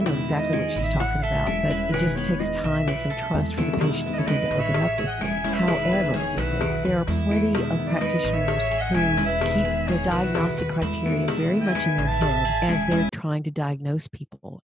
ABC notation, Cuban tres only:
X:1
M:4/4
L:1/8
Q:1/4=128
K:E
V:1 name="Cuban tres"
E2 G E2 A e B | G B2 e B A2 e | E2 B2 e G2 E | B G2 E2 B E2 |
E2 B2 e G2 E | B G2 E2 B E2 | E2 B2 e G2 E |]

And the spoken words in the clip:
know exactly what she's talking about. But it just takes time and some trust for the patient to begin to open up with me. However, Whitley, there are plenty of practitioners who keep their diagnostic criteria very much in their head as they're trying to diagnose people.